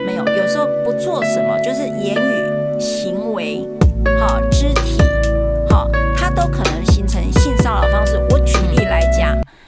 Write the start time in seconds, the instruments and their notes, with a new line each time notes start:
Already playing: ambient pad A3, harp B4 C#5
0.04 ambient pad D3 B3 F#4
0.27 harp D5
1.22 harp E5
1.93 ambient pad F#4
2.16 harp D5
3.81 808-style bass A1, ambient pad C#3 B3 E4, kick, closed hi-hat
4.06 harp C#5
4.29 closed hi-hat
4.52 808-style bass A1, closed hi-hat
4.76 snare, closed hi-hat
4.99 808-style bass A1, harp D5, kick, closed hi-hat
5.23 closed hi-hat
5.70 808-style bass A1, ambient pad F#4, kick, closed hi-hat
5.93 harp C#5
6.18 closed hi-hat
6.41 closed hi-hat
6.65 snare, closed hi-hat
6.88 808-style bass A1, kick, closed hi-hat
7.12 closed hi-hat
7.36 808-style bass A1, harp B4, kick
7.59 808-style bass B1, ambient pad D3 A3 B3 F#4, kick, closed hi-hat
7.82 harp D5
8.07 closed hi-hat
8.30 808-style bass B1, closed hi-hat
8.54 snare, closed hi-hat
8.77 808-style bass B1, harp E5, kick, closed hi-hat
9.01 closed hi-hat